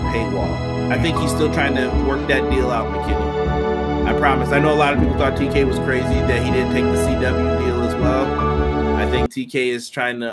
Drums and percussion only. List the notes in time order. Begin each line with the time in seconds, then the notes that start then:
0.02 taiko
0.40 taiko
0.97 taiko
1.93 taiko
2.50 taiko
3.07 taiko
3.45 taiko
4.02 taiko
4.97 taiko
5.54 taiko
6.11 taiko
6.49 taiko
7.06 taiko
8.01 taiko
8.58 taiko
9.14 taiko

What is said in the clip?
paywall. I mm-hmm. think he's still trying to work that deal out, McKinney. I promise. I know a lot of people thought TK was crazy that he didn't take the CW deal as well. I think TK is trying to.